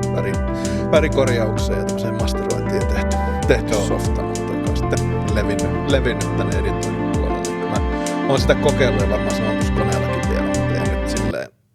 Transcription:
0.00 0.43 E1 medium
0.00 0.02 G3 medium
0.00 0.17 G3 medium
0.00 0.48 E4 medium
0.00 0.79 G4 medium
0.00 closed hi-hat soft
0.18 0.33 B4 medium
0.32 0.48 G3 medium
0.32 kick medium
0.32 closed hi-hat soft
0.48 0.57 E4 medium
0.64 0.88 E1 medium
0.64 0.79 G3 medium
0.64 closed hi-hat medium
0.79 0.94 G4 medium
0.94 1.98 A1 medium
0.94 1.10 G3 medium
0.94 kick medium
0.94 closed hi-hat soft
1.10 1.25 E4 medium
1.10 closed hi-hat soft
1.25 1.41 G3 medium
1.25 closed hi-hat medium
1.41 1.56 G4 medium
1.56 1.72 G3 medium
1.56 kick medium
1.56 closed hi-hat soft
1.72 1.88 G4 medium
1.87 2.03 G3 medium
1.87 closed hi-hat soft
2.04 2.19 E4 medium
2.19 2.34 G3 medium
2.19 kick medium
2.19 closed hi-hat soft
2.35 2.50 G4 medium
2.50 2.74 A1 medium
2.50 2.65 B4 medium
2.50 closed hi-hat medium
2.66 2.75 G3 medium
2.81 3.37 D2 medium
2.81 2.96 B4 medium
2.81 kick medium
2.81 closed hi-hat soft
2.97 3.06 G3 medium
3.12 3.21 G5 medium
3.12 closed hi-hat medium
3.27 3.42 B4 medium
3.43 4.45 A1 medium
3.43 8.34 F3 medium
3.43 3.58 A3 medium
3.43 11.31 C4 medium
3.43 11.31 D4 medium
3.43 kick loud
3.43 closed hi-hat soft
3.59 3.74 D4 medium
3.73 3.89 A3 medium
3.73 closed hi-hat medium
3.90 4.05 F4 medium
4.05 4.20 A3 medium
4.05 kick medium
4.05 closed hi-hat soft
4.21 4.36 F4 medium
4.35 4.51 A3 medium
4.35 closed hi-hat medium
4.52 4.67 D4 medium
4.67 5.38 E1 medium
4.67 4.82 A3 medium
4.67 kick medium
4.67 closed hi-hat soft
4.82 4.97 F4 medium
4.97 5.13 A3 medium
4.97 closed hi-hat medium
5.12 5.28 A4 medium
5.28 5.43 A3 medium
5.28 kick medium
5.28 closed hi-hat soft
5.44 5.53 D4 loud
5.59 5.83 E1 medium
5.59 5.74 A3 medium
5.59 closed hi-hat medium
5.75 5.90 F4 medium
5.90 6.93 A1 medium
5.90 6.05 A3 medium
5.90 kick loud
5.90 closed hi-hat soft
6.06 6.21 D4 medium
6.21 6.36 A3 medium
6.21 closed hi-hat medium
6.38 6.52 F4 medium
6.52 6.67 A3 medium
6.52 kick loud
6.52 closed hi-hat soft
6.68 6.83 F4 medium
6.83 6.99 A3 medium
6.83 closed hi-hat medium
6.99 7.14 D4 medium
7.14 7.29 A3 medium
7.14 kick loud
7.14 closed hi-hat soft
7.30 7.45 F4 medium
7.45 7.60 A3 medium
7.45 closed hi-hat medium
7.61 7.76 A4 medium
7.76 7.91 A3 medium
7.76 kick loud
7.76 closed hi-hat soft
7.92 8.01 D4 loud
8.06 8.22 A3 medium
8.06 closed hi-hat medium
8.23 8.38 F4 medium
8.37 9.40 A1 medium
8.37 8.53 G3 medium
8.37 11.31 G3 medium
8.37 kick loud
8.37 closed hi-hat soft
8.54 8.69 D4 medium
8.69 8.84 G3 medium
8.69 closed hi-hat medium
8.85 9.00 G4 medium
9.00 9.15 G3 loud
9.00 kick loud
9.00 closed hi-hat soft
9.16 9.30 G4 medium
9.30 9.46 G3 medium
9.30 closed hi-hat medium
9.47 9.61 D4 medium
9.61 10.33 E1 medium
9.61 9.77 G3 medium
9.61 kick loud
9.61 closed hi-hat soft
9.78 9.92 G4 loud
9.92 10.07 G3 medium
9.92 closed hi-hat medium
10.09 10.23 C5 medium
10.23 10.39 G3 medium
10.23 kick loud
10.23 closed hi-hat soft
10.39 10.48 D4 loud
10.54 10.78 E1 medium
10.54 10.69 G3 medium
10.54 closed hi-hat medium
10.71 10.85 G4 medium
10.85 11.31 A1 medium
10.85 11.01 G3 medium
10.85 kick loud
10.85 closed hi-hat soft
11.02 11.16 D4 medium
11.17 11.31 G3 medium
11.17 closed hi-hat medium

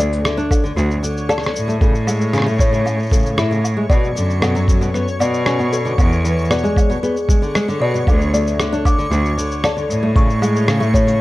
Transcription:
0.00 0.18 D2 medium
0.00 0.23 A3 medium
0.00 11.21 C#5 medium
0.00 0.23 D5 medium
0.00 11.21 C#6 medium
0.13 cabasa soft
0.25 0.37 D3 medium
0.25 cross-stick loud
0.25 cabasa soft
0.37 0.62 D4 medium
0.37 cabasa soft
0.51 0.76 A4 medium
0.51 kick loud
0.51 cabasa medium
0.51 low woodblock medium
0.64 0.71 D3 medium
0.64 cabasa soft
0.77 0.94 D2 loud
0.77 0.89 F#4 medium
0.77 cross-stick soft
0.77 cabasa soft
0.91 cabasa soft
1.03 1.28 D3 medium
1.03 cabasa medium
1.17 cabasa soft
1.29 1.41 A4 medium
1.29 1.54 D5 medium
1.29 cross-stick soft
1.29 cabasa soft
1.29 low woodblock medium
1.38 1.49 D3 medium
1.38 cross-stick medium
1.43 cross-stick medium
1.43 cabasa soft
1.55 3.31 A2 medium
1.55 cabasa medium
1.68 1.75 A3 medium
1.68 cabasa soft
1.81 1.94 C#3 medium
1.81 2.06 A4 medium
1.81 kick loud
1.81 cabasa soft
1.95 cabasa soft
2.07 2.32 G#3 medium
2.07 cabasa medium
2.07 low woodblock medium
2.21 cabasa soft
2.33 2.46 C#3 loud
2.33 cross-stick soft
2.33 cabasa soft
2.38 cross-stick medium
2.42 cross-stick medium
2.46 2.71 A3 medium
2.46 cabasa soft
2.50 cabasa soft
2.53 cabasa soft
2.55 cabasa soft
2.58 2.85 C#5 medium
2.58 kick loud
2.58 cabasa soft
2.60 cabasa medium
2.73 2.80 C#3 medium
2.73 cabasa soft
2.86 2.98 C#4 medium
2.86 cabasa soft
2.86 low woodblock medium
3.00 cabasa soft
3.03 cabasa soft
3.06 cabasa soft
3.09 3.36 C#3 medium
3.09 3.37 A4 medium
3.09 kick medium
3.09 cabasa soft
3.13 cabasa medium
3.16 cabasa soft
3.22 cabasa soft
3.26 cabasa soft
3.38 3.83 A2 medium
3.38 3.50 E4 medium
3.38 cross-stick medium
3.38 cabasa soft
3.51 3.58 C#3 medium
3.51 cabasa soft
3.64 cabasa medium
3.64 low woodblock medium
3.77 3.84 G#3 medium
3.90 4.07 B2 medium
3.90 4.02 B2 medium
3.90 4.15 D5 medium
3.90 kick loud
3.90 cabasa soft
4.04 cabasa soft
4.16 5.00 F#2 medium
4.16 4.41 D3 medium
4.16 cabasa medium
4.30 cabasa soft
4.42 4.54 B2 loud
4.42 4.67 A4 medium
4.42 cross-stick medium
4.42 cabasa soft
4.42 low woodblock medium
4.55 4.80 F#3 medium
4.55 cabasa soft
4.68 kick loud
4.68 cabasa medium
4.81 4.89 B2 medium
4.81 cabasa soft
4.94 5.07 B3 medium
4.94 cross-stick soft
4.94 cabasa soft
5.08 cabasa soft
5.20 5.92 B2 medium
5.20 5.45 B2 medium
5.20 5.45 D5 medium
5.20 cabasa medium
5.20 low woodblock medium
5.34 cabasa soft
5.46 5.59 C#4 medium
5.46 cross-stick loud
5.46 cabasa soft
5.59 5.67 B2 medium
5.59 cabasa soft
5.73 5.97 A4 medium
5.73 cabasa medium
5.85 5.93 D3 medium
5.85 cabasa soft
5.98 6.44 E2 medium
5.98 6.11 B2 medium
5.98 kick loud
5.98 cabasa soft
5.98 low woodblock medium
6.12 cabasa soft
6.25 6.49 E3 medium
6.25 cabasa medium
6.38 cabasa soft
6.45 cabasa soft
6.51 6.63 B2 medium
6.51 6.75 D5 medium
6.51 cross-stick medium
6.51 cabasa soft
6.58 cabasa soft
6.64 6.88 G#3 medium
6.64 cabasa soft
6.77 kick loud
6.77 cabasa medium
6.77 low woodblock medium
6.90 6.97 B2 medium
6.90 cabasa soft
7.03 7.15 B3 medium
7.03 7.28 G#4 medium
7.03 cabasa soft
7.17 cabasa soft
7.29 7.41 G#3 medium
7.29 kick loud
7.29 cabasa medium
7.42 7.54 D3 medium
7.42 cabasa soft
7.55 7.68 G#3 medium
7.55 cross-stick loud
7.55 cabasa soft
7.68 7.80 D3 loud
7.68 cabasa soft
7.81 7.98 B2 medium
7.81 8.06 D5 medium
7.94 8.06 B2 medium
7.94 cabasa soft
8.07 8.52 D2 medium
8.07 8.20 D3 medium
8.07 kick loud
8.07 cabasa soft
8.07 low woodblock medium
8.21 cabasa soft
8.34 8.58 A3 medium
8.34 8.58 D5 medium
8.34 cabasa medium
8.47 cabasa soft
8.59 8.72 D3 medium
8.59 cross-stick medium
8.59 cabasa soft
8.72 8.97 D4 medium
8.72 cabasa soft
8.85 9.10 D6 medium
8.85 kick loud
8.85 cabasa medium
8.85 low woodblock medium
8.99 9.06 D3 medium
8.99 cabasa soft
9.11 9.29 D2 loud
9.11 9.24 F#4 medium
9.11 cross-stick soft
9.11 cabasa soft
9.25 cabasa soft
9.38 9.62 D3 medium
9.38 cabasa medium
9.51 cabasa soft
9.64 9.76 A4 medium
9.64 9.89 D5 medium
9.64 cross-stick medium
9.64 cabasa soft
9.64 low woodblock medium
9.77 9.84 D3 medium
9.77 cabasa soft
9.89 11.21 A2 medium
9.89 cabasa medium
10.03 10.10 A3 medium
10.16 10.28 C#3 medium
10.16 10.41 C#6 medium
10.16 kick loud
10.16 cabasa soft
10.30 cabasa soft
10.42 10.67 G#3 medium
10.42 cabasa medium
10.42 low woodblock medium
10.56 cabasa soft
10.68 10.80 C#3 loud
10.68 cross-stick medium
10.68 cabasa soft
10.80 11.05 A3 medium
10.80 cabasa soft
10.94 11.19 C#5 medium
10.94 kick medium
10.94 cabasa medium
11.07 11.14 C#3 medium
11.07 cabasa soft

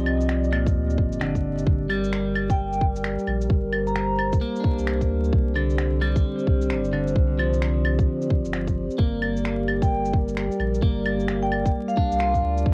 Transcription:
0.00 0.74 C2 loud
0.00 1.30 F3 medium
0.00 1.62 C4 medium
0.00 1.62 G4 medium
0.00 3.46 D5 medium
0.00 1.63 D#5 medium
0.06 claves medium
0.21 shaker medium
0.29 finger snap loud
0.44 shaker soft
0.52 1.86 A#2 medium
0.52 finger snap medium
0.52 claves medium
0.66 kick loud
0.66 shaker medium
0.75 0.97 D2 loud
0.90 shaker soft
0.98 1.19 G1 loud
0.98 kick loud
1.12 shaker medium
1.21 1.66 G1 medium
1.21 1.86 D3 medium
1.21 finger snap loud
1.35 kick medium
1.35 shaker soft
1.58 shaker medium
1.66 2.57 G1 loud
1.66 5.29 G3 medium
1.66 8.95 G4 medium
1.66 5.29 A#4 medium
1.66 kick loud
1.89 3.36 G3 medium
1.89 claves medium
2.04 shaker medium
2.13 finger snap loud
2.35 claves medium
2.50 2.81 G5 medium
2.50 kick loud
2.50 shaker medium
2.59 3.17 G1 loud
2.73 shaker soft
2.81 kick loud
2.96 shaker medium
3.04 finger snap loud
3.19 shaker soft
3.27 3.49 A#1 loud
3.27 claves soft
3.41 shaker medium
3.49 4.40 G1 loud
3.49 5.31 C5 medium
3.49 kick loud
3.72 claves medium
3.87 4.33 A#5 medium
3.87 shaker medium
3.95 finger snap loud
4.18 claves medium
4.32 kick loud
4.32 shaker medium
4.41 5.52 A#3 medium
4.56 shaker soft
4.60 5.68 D4 medium
4.64 kick loud
4.79 5.09 C2 medium
4.79 shaker medium
4.87 finger snap loud
5.01 kick medium
5.01 shaker soft
5.10 5.32 D2 loud
5.24 shaker medium
5.33 6.24 C2 loud
5.33 8.96 C4 medium
5.33 8.96 C5 medium
5.33 12.73 D5 medium
5.33 kick loud
5.56 6.92 D3 medium
5.56 claves medium
5.70 shaker medium
5.78 finger snap loud
6.01 7.48 G3 medium
6.01 claves medium
6.16 kick loud
6.16 shaker medium
6.39 shaker soft
6.47 6.72 C2 medium
6.47 kick loud
6.62 shaker medium
6.70 7.15 G1 medium
6.70 finger snap loud
6.85 shaker soft
6.93 8.39 D3 medium
6.93 claves soft
7.08 shaker medium
7.16 8.07 C2 loud
7.16 kick loud
7.39 8.85 F3 medium
7.39 claves medium
7.53 shaker medium
7.62 finger snap loud
7.85 claves medium
7.99 kick loud
7.99 shaker medium
8.22 shaker soft
8.30 kick loud
8.45 8.89 G1 loud
8.45 shaker medium
8.53 finger snap loud
8.67 kick medium
8.67 shaker soft
8.91 shaker medium
8.98 9.90 G1 loud
8.98 12.63 G3 medium
8.98 10.45 A#3 medium
8.98 12.62 G4 medium
8.98 12.62 A#4 medium
8.98 kick loud
9.22 claves medium
9.37 shaker medium
9.45 finger snap loud
9.68 claves medium
9.82 10.14 G5 medium
9.82 kick loud
9.82 shaker medium
9.90 10.49 G1 loud
10.05 shaker soft
10.13 kick loud
10.28 shaker medium
10.37 finger snap loud
10.52 shaker soft
10.59 10.81 A#1 loud
10.59 claves soft
10.74 shaker medium
10.82 11.73 G1 loud
10.82 12.29 A#3 medium
10.82 kick loud
11.06 claves medium
11.20 shaker medium
11.28 finger snap loud
11.42 11.66 G5 medium
11.52 claves medium
11.65 kick loud
11.65 shaker medium
11.88 12.51 F5 medium
11.88 shaker soft
11.97 12.73 D4 medium
11.97 kick loud
12.12 12.42 C2 medium
12.12 shaker medium
12.20 12.73 F4 medium
12.20 finger snap loud
12.34 kick medium
12.34 shaker soft
12.43 12.64 D2 loud
12.57 shaker medium
12.66 12.73 C2 loud
12.66 12.73 C4 medium
12.66 12.73 G4 medium
12.66 kick loud

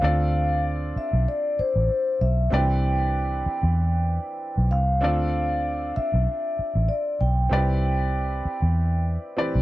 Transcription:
0.00 0.92 D2 loud
0.00 2.47 C4 medium
0.00 2.48 D4 medium
0.00 2.48 F4 medium
0.00 2.49 A4 medium
0.00 0.61 F5 loud
0.04 2.49 D5 medium
0.96 1.26 E5 medium
0.96 muted fingered electric bass stroke medium
1.13 1.26 B1 loud
1.28 1.60 D5 loud
1.59 2.23 C5 loud
1.59 muted fingered electric bass stroke soft
1.76 1.88 A1 medium
2.21 2.48 B1 loud
2.21 2.50 E5 loud
2.50 3.42 C2 loud
2.50 4.97 C4 medium
2.50 2.59 D4 soft
2.50 4.98 G4 medium
2.50 4.98 B4 medium
2.50 4.99 D5 medium
2.50 4.77 G5 loud
2.58 5.01 E3 medium
3.46 muted fingered electric bass stroke medium
3.63 4.18 E2 loud
4.57 4.72 B1 medium
4.71 5.03 C2 medium
4.71 5.92 F5 loud
5.01 5.92 D2 loud
5.01 7.47 C4 medium
5.01 7.47 D4 medium
5.01 7.48 F4 medium
5.01 7.48 A4 medium
5.01 7.48 D5 medium
5.96 6.92 E5 medium
5.96 muted fingered electric bass stroke medium
6.14 6.26 B1 loud
6.59 muted fingered electric bass stroke soft
6.75 6.88 A1 loud
6.89 7.21 D5 medium
7.21 7.48 B1 medium
7.21 9.03 G5 loud
7.49 8.41 C2 loud
7.49 9.33 C4 medium
7.49 7.58 D#4 medium
7.49 9.34 G4 medium
7.49 9.35 B4 medium
7.49 9.35 D5 medium
7.57 9.37 E4 medium
8.45 muted fingered electric bass stroke medium
8.62 9.17 E2 medium
9.37 9.61 E3 medium
9.37 9.61 C4 medium
9.37 9.61 G4 medium
9.37 9.61 B4 medium
9.37 9.61 D5 medium
9.55 9.61 B1 medium

